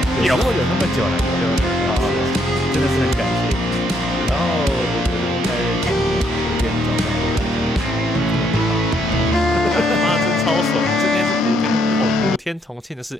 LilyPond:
<<
  \new Staff \with { instrumentName = "Cello" } { \time 4/4 \key bes \major \tempo 4 = 78 c'4 r4 f'8 g'8 aes'8 g'8 | f'8 c'2~ c'8 r8 g'8~ | g'8 ees'4 bes8 c'8 cis'8 e'8 r8 | \key d \minor f'8 d'4 cis'8 d'8. bes16 a8. g16 | }
  \new Staff \with { instrumentName = "Steel-string acoustic guitar" } { \time 4/4 \key bes \major f,8 f8 aes8 c'8 f8 c'8 f'8 c'8 | bes,8 bes4 f'8 bes8 f'8 bes'8 f'8 | ees,8 bes,8 ees8 g8 a,8 e'8 a'8 e'8 | \key d \minor r1 | }
  \new Staff \with { instrumentName = "Distorted electric guitar" } { \clef bass \time 4/4 \key bes \major <f, c f>4 <f, c f>8 <f, c f>8 <f, c f>4 <f, c f>8 <f, c f>8 | <bes, f bes>4 <bes, f bes>8 <bes, f bes>8 <bes, f bes>4 <bes, f bes>8 <bes, f bes>8 | <ees, bes, ees>4 <ees, bes, ees>8 <ees, bes, ees>8 <a, e a>4 <a, e a>8 <a, e a>8 | \key d \minor r1 | }
  \new Staff \with { instrumentName = "Overdriven electric guitar" } { \clef bass \time 4/4 \key bes \major <f, c f>4 <f, c f>8 <f, c f>8 <f, c f>4 <f, c f>8 <f, c f>8 | <bes, f bes>4 <bes, f bes>8 <bes, f bes>8 <bes, f bes>4 <bes, f bes>8 <bes, f bes>8 | <ees, bes, ees>4 <ees, bes, ees>8 <ees, bes, ees>8 <a, e a>4 <a, e a>8 <a, e a>8 | \key d \minor <d, a, d>8 <d, a, d>8 <d, a, d>8 <d, a, d>8 <d, a, d>8 <d, a, d>8 <d, a, d>8 <d, a, d>8 | }
  \new Staff \with { instrumentName = "Picked electric bass" } { \clef bass \time 4/4 \key bes \major f,,8 f,,8 f,,8 f,,8 f,,8 f,,8 f,,8 f,,8 | bes,,8 bes,,8 bes,,8 f,8 bes,,8 f,8 bes,,8 d,,8 | ees,,8 ees,,8 ees,,8 ees,,8 a,,8 a,,8 a,,8 e,,8 | \key d \minor r1 | }
  \new DrumStaff \with { instrumentName = "Drums" } \drummode { \time 4/4 <bd cymr>8 <bd cymr>8 <cymr sn>8 <bd cymr>8 <bd cymr>8 <bd cymr>8 <cymr sn>16 sn16 cymr8 | <bd cymr>8 <bd cymr>16 sn16 <cymr sn>8 <bd cymr>8 <bd cymr>8 <bd cymr>8 <cymr sn>8 cymr8 | <bd cymr>8 <bd cymr>8 <cymr sn>8 <bd cymr>8 <bd sn>8 tommh16 tommh16 toml8 tomfh16 tomfh16 | r4 r4 r4 r4 | }
>>